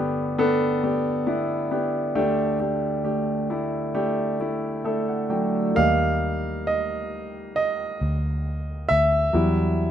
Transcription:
Already playing: grand piano G1 G2 B3 D4 G4 A4
0.38 grand piano B3 D4 A4
0.84 grand piano B3 D4 G4
1.27 grand piano B3 D4 E4
1.71 grand piano B3 D4 G4
2.15 grand piano D2 D3 A3 D4 G4
2.60 grand piano A3 D4 G4
3.04 grand piano A3 D4 G4
3.50 grand piano A3 D4 E4
3.94 grand piano A3 D4 G4
4.40 grand piano A3 D4 E4 D5
4.84 grand piano A3 D4 A4 E5
5.08 grand piano F#5
5.29 grand piano F#3 A3 D4 G5
5.75 fingered electric bass D#2, grand piano G3 A#3 D#4 F5
6.67 grand piano D#5
7.56 grand piano D#5
8.01 fingered electric bass D2
8.89 fingered electric bass D2, grand piano E5
9.33 fingered electric bass E2, grand piano F#3 G3 E4

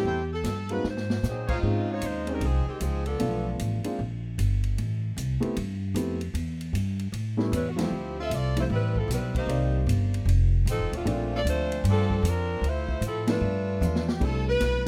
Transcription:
Already playing: saxophone section G4
0.04 upright bass E2, trumpet section E4 A4 C5 G5
0.33 saxophone section A4
0.44 upright bass G2, snare, hi-hat pedal, ride
0.69 upright piano G#3 A#3 C4 D#4 F#4, saxophone section B4, ride
0.84 upright bass G#2, saxophone section C5, snare
0.97 snare
1.10 snare
1.23 upright bass A#2, saxophone section G#4, snare, hi-hat pedal
1.27 saxophone section F#3 C4 D#4
1.48 saxophone section G#3 C4 F4, trumpet section D#4 C5 C#5 F5, kick, crash
1.52 saxophone section D#4
1.63 upright bass G#2, upright piano G#3 C4 C#4 D#4 F4
1.92 saxophone section G#3 D#4 F4 C#5
2.02 upright bass D#2, saxophone section G#3 F4 C5, hi-hat pedal, ride
2.06 saxophone section D#4
2.27 upright piano G#3 C4 C#4 D#4 G#4, saxophone section D#4, ride
2.31 saxophone section G3 C4 A#4
2.41 upright bass C2, saxophone section F3 C4 D#4 G#4, ride
2.67 saxophone section D#3 G#3 C4 G4, muted upright bass stroke
2.80 upright bass C#2, saxophone section F3 C4 D#4 G#4, hi-hat pedal, ride
3.06 saxophone section F3 B3 D4 A4, ride
3.19 upright bass B1, upright piano F3 A3 B3 D4 F4, ride
3.59 upright bass A1, hi-hat pedal, ride
3.84 upright piano G#3 A#3 C4 D4 F4, muted upright bass stroke, ride
3.99 upright bass A#1
4.38 upright bass G1, hi-hat pedal, ride
4.64 ride
4.78 upright bass A1, ride
5.16 upright bass C2, hi-hat pedal, ride
5.40 upright piano A3 B3 C4 E4 G4, muted upright bass stroke, ride
5.57 upright bass G2, ride
5.94 upright bass F2, upright piano A3 B3 C4 E4 G4, hi-hat pedal, ride
6.21 ride
6.34 upright bass E2, ride
6.61 ride
6.73 upright bass G2, hi-hat pedal, ride
6.99 ride
7.12 upright bass A2, ride
7.37 upright piano G3 A3 B3 C#4 E4, snare
7.52 upright bass E2, saxophone section G3 C#4 E4 B4, hi-hat pedal, ride
7.70 saxophone section F#4
7.76 upright piano F3 G3 A3 C4 E4, saxophone section F3 C4, snare, ride
7.80 saxophone section E4 G4
7.91 upright bass D2
8.20 saxophone section C4 F4 A4 E5
8.30 upright bass C2, hi-hat pedal, ride
8.34 saxophone section C4 F4 A4 D5
8.55 upright piano F3 G3 A3 C4 E4, saxophone section E4, ride
8.60 saxophone section A3 F4 C5
8.70 upright bass A1, saxophone section G3 C4 E4 B4
8.96 saxophone section F3 C4 E4 A4, kick
9.08 upright bass B1, saxophone section G3, snare, hi-hat pedal, ride
9.12 saxophone section C4 E4 B4
9.35 saxophone section A#3 D#4 G4 C5, kick, ride
9.46 upright bass C2, upright piano D#3 G3 A#3 C4 D5, ride
9.87 upright bass G1, hi-hat pedal, ride
10.14 ride
10.25 upright bass F1, ride
10.65 upright bass A1, saxophone section A4, hi-hat pedal, ride
10.70 saxophone section F3 C4 D#4
10.78 upright bass F1
10.92 upright bass D#1, saxophone section A3 D4, ride
10.96 saxophone section C4 F4
11.05 upright bass A#1, upright piano A#2 F3 A3 C4 D4, ride
11.35 saxophone section C4 F4 A4 D5
11.45 upright bass D2, saxophone section A3 D4 F4 C5, hi-hat pedal, ride
11.72 ride
11.84 upright bass G2, ride
11.89 saxophone section F3 C4 D4 A4
12.10 kick
12.23 upright bass F2, hi-hat pedal, ride
12.27 saxophone section F3 C4 D4 A#4
12.61 upright bass D2, ride
12.67 saxophone section A3 E4 F4 C5
12.89 kick
13.01 upright bass A2, hi-hat pedal, ride
13.05 saxophone section F3 C4 E4 A4
13.27 upright piano F3 A3 B3 D4 E4, saxophone section A3 D4 F4 B4, snare, ride
13.41 upright bass G2
13.81 upright bass E2, saxophone section F4, hi-hat pedal, high tom
13.95 snare
14.08 saxophone section G4, snare
14.20 upright bass C2, upright piano G3 A3 C4 D4 E4, kick, crash
14.24 saxophone section A4
14.49 saxophone section B4
14.60 upright bass B1, snare, hi-hat pedal, ride

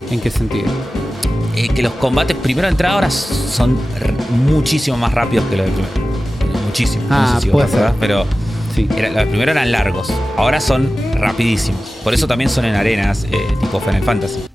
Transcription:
0.06 muted hollow-body jazz guitar stroke, closed hi-hat
0.22 muted hollow-body jazz guitar stroke, muted upright bass stroke, closed hi-hat
0.36 upright bass E2, kick, closed hi-hat
0.51 hollow-body jazz guitar A3 C#4 G4 C5, closed hi-hat
0.64 upright bass C2, hollow-body jazz guitar A3 C#4 G4 C5, snare
0.80 muted hollow-body jazz guitar stroke, closed hi-hat
0.94 upright bass G1, hollow-body jazz guitar A3 C#4 G4 C#5, closed hi-hat
1.10 muted hollow-body jazz guitar stroke, snare, closed hi-hat
1.24 upright bass A1, hollow-body jazz guitar A3 C#4 G4 C5, kick, closed hi-hat
1.41 snare, closed hi-hat
1.53 muted hollow-body jazz guitar stroke, closed hi-hat
1.69 upright bass C2, hollow-body jazz guitar A3 C#4 G4 C#5, kick, closed hi-hat
1.83 muted hollow-body jazz guitar stroke, snare
1.99 muted hollow-body jazz guitar stroke, muted upright bass stroke, closed hi-hat
2.12 upright bass A1, hollow-body jazz guitar A3 C#4 G4 C5, closed hi-hat
2.28 hollow-body jazz guitar A3 C#4 G4 C#5, closed hi-hat
2.42 muted hollow-body jazz guitar stroke, closed hi-hat
2.57 muted hollow-body jazz guitar stroke, muted upright bass stroke, closed hi-hat
2.72 upright bass E2, kick, closed hi-hat
2.87 hollow-body jazz guitar A3 C#4 G4 C5, closed hi-hat
3.01 upright bass C2, hollow-body jazz guitar A3 C#4 G4 C5, snare
3.16 muted hollow-body jazz guitar stroke, closed hi-hat
3.29 upright bass G1, hollow-body jazz guitar A3 C#4 G4 C#5, closed hi-hat
3.45 muted hollow-body jazz guitar stroke, snare, closed hi-hat
3.59 upright bass A1, hollow-body jazz guitar A3 C#4 G4 C5, kick, closed hi-hat
3.76 snare, closed hi-hat
3.89 muted hollow-body jazz guitar stroke, closed hi-hat
4.04 upright bass C2, hollow-body jazz guitar A3 C#4 G4 C#5, kick, closed hi-hat
4.18 muted hollow-body jazz guitar stroke, snare
4.34 muted hollow-body jazz guitar stroke, muted upright bass stroke, closed hi-hat
4.47 upright bass A1, hollow-body jazz guitar A3 C#4 G4 C5, kick, closed hi-hat
4.62 hollow-body jazz guitar A3 C#4 G4 C#5, closed hi-hat
4.76 muted hollow-body jazz guitar stroke, closed hi-hat
4.92 muted hollow-body jazz guitar stroke, muted upright bass stroke, closed hi-hat
5.07 upright bass E2, kick, closed hi-hat
5.22 hollow-body jazz guitar A3 C#4 G4 C5, closed hi-hat
5.36 upright bass C2, hollow-body jazz guitar A3 C#4 G4 C5, snare
5.52 muted hollow-body jazz guitar stroke, closed hi-hat
5.66 upright bass G1, hollow-body jazz guitar A3 C#4 G4 C#5, closed hi-hat
5.82 muted hollow-body jazz guitar stroke, snare, closed hi-hat
5.96 upright bass A1, hollow-body jazz guitar A3 C#4 G4 C5, kick, closed hi-hat
6.11 snare, closed hi-hat
6.25 muted hollow-body jazz guitar stroke, closed hi-hat
6.41 upright bass C2, hollow-body jazz guitar A3 C#4 G4 C#5, kick, closed hi-hat
6.54 muted hollow-body jazz guitar stroke, snare
6.70 muted hollow-body jazz guitar stroke, muted upright bass stroke, closed hi-hat
6.84 upright bass A1, hollow-body jazz guitar A3 C#4 G4 C5, kick, open hi-hat
6.99 hollow-body jazz guitar A3 C#4 G4 C#5, closed hi-hat
7.13 upright bass A2, muted hollow-body jazz guitar stroke, closed hi-hat
7.28 upright bass E2, muted hollow-body jazz guitar stroke, closed hi-hat
7.43 kick, closed hi-hat
7.58 upright bass G2, hollow-body jazz guitar A3 C#4 G4 C5, closed hi-hat
7.72 hollow-body jazz guitar A3 C#4 G4 C5, snare
7.87 upright bass A2, muted hollow-body jazz guitar stroke, kick, closed hi-hat
8.00 hollow-body jazz guitar A3 C#4 G4 C#5, closed hi-hat
8.17 upright bass G1, muted hollow-body jazz guitar stroke, snare, closed hi-hat
8.31 upright bass A1, kick, closed hi-hat
8.47 snare, closed hi-hat
8.61 closed hi-hat
8.77 upright bass C2, kick, closed hi-hat
8.90 hollow-body jazz guitar E4, snare
9.06 muted upright bass stroke, closed hi-hat
9.19 upright bass A1, hollow-body jazz guitar G4, kick, closed hi-hat
9.35 closed hi-hat
9.49 closed hi-hat
9.65 muted upright bass stroke, closed hi-hat
9.78 upright bass E2, hollow-body jazz guitar A4, kick, closed hi-hat
9.94 hollow-body jazz guitar C5, closed hi-hat
10.09 upright bass C2, hollow-body jazz guitar A4, snare
10.24 closed hi-hat
10.38 upright bass G1, hollow-body jazz guitar A4, closed hi-hat
10.54 snare, closed hi-hat
10.67 upright bass A1, hollow-body jazz guitar G4, kick, closed hi-hat
10.83 closed hi-hat
10.97 hollow-body jazz guitar E4, closed hi-hat
11.12 upright bass C2, kick, closed hi-hat
11.27 snare
11.42 muted upright bass stroke, closed hi-hat
11.56 upright bass A1, closed hi-hat
11.72 closed hi-hat
11.86 closed hi-hat
12.01 muted upright bass stroke, closed hi-hat
12.15 upright bass E2, kick, closed hi-hat
12.31 closed hi-hat
12.45 upright bass C2, snare
12.61 closed hi-hat
12.74 upright bass G1, closed hi-hat
12.90 closed hi-hat
13.04 upright bass A1, kick, closed hi-hat
13.19 closed hi-hat
13.33 hollow-body jazz guitar C5, closed hi-hat
13.49 upright bass C2, kick, closed hi-hat
13.63 snare
13.79 hollow-body jazz guitar A4, muted upright bass stroke, closed hi-hat
13.92 upright bass A1, kick, closed hi-hat
14.02 hollow-body jazz guitar G4
14.08 closed hi-hat
14.22 closed hi-hat
14.37 muted upright bass stroke, closed hi-hat

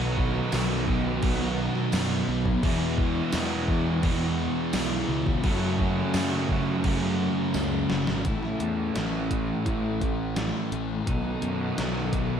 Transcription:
Already playing: picked electric bass B1, distorted electric guitar B2 F#3 B3, overdriven electric guitar B2 D#3 F#3 B3 D#4 A4
0.18 kick
0.52 picked electric bass B1, distorted electric guitar B2 F#3 B3, snare, tambourine, crash
0.87 distorted electric guitar F#3 B3, kick
1.22 distorted electric guitar B2 F#3 B3, kick, crash
1.75 snare
1.92 picked electric bass F#2, distorted electric guitar B2 F#3 B3, snare, tambourine, crash
2.28 picked electric bass B1
2.46 kick
2.62 distorted electric guitar E2 B2 E3, picked electric bass E2, overdriven electric guitar E3 G#3 B3 E4 G#4, kick, crash
2.98 kick
3.32 distorted electric guitar E2 B2 E3, picked electric bass E2, snare, tambourine, crash
3.68 distorted electric guitar B2 E3, kick
4.03 distorted electric guitar E2 B2 E3, kick, crash
4.73 picked electric bass B1, distorted electric guitar E2 B2 E3, snare, tambourine, crash
5.09 picked electric bass C#2
5.26 kick, snare
5.43 overdriven electric guitar F#2 C#3 F#3 A3 C#4 A4, distorted electric guitar F#2 C#3 F#3, picked electric bass F#2, kick, crash
5.79 kick
6.14 distorted electric guitar F#2 C#3 F#3, picked electric bass F#2, snare, tambourine, crash
6.49 distorted electric guitar C#3 F#3, kick
6.84 distorted electric guitar F#2 C#3 F#3, kick, crash
7.54 picked electric bass C#2, distorted electric guitar F#2 C#3 F#3, snare, tambourine
7.90 picked electric bass F#1, snare
8.07 picked electric bass G#1, snare
8.23 picked electric bass A1, overdriven electric guitar A2 E3 A3 C#4 E4 A4, distorted electric guitar A2 E3 A3, kick, closed hi-hat
8.43 snare
8.60 picked electric bass E2, distorted electric guitar E3 A3, closed hi-hat
8.96 picked electric bass A1, distorted electric guitar A2 E3 A3, snare, closed hi-hat
9.30 distorted electric guitar E3 A3, kick, closed hi-hat
9.65 picked electric bass A1, distorted electric guitar A2 E3 A3, kick, closed hi-hat
10.01 distorted electric guitar E3 A3, kick, closed hi-hat
10.36 distorted electric guitar A2 E3 A3, snare, closed hi-hat
10.71 picked electric bass A1, distorted electric guitar E3 A3, closed hi-hat
11.06 picked electric bass B1, overdriven electric guitar B2 D#3 F#3 B3 D#4 A4, distorted electric guitar B2 F#3 B3, kick, closed hi-hat
11.42 picked electric bass F#2, distorted electric guitar F#3 B3, closed hi-hat
11.77 picked electric bass B1, distorted electric guitar B2 F#3 B3, snare, closed hi-hat
12.13 distorted electric guitar F#3 B3, kick, snare, closed hi-hat

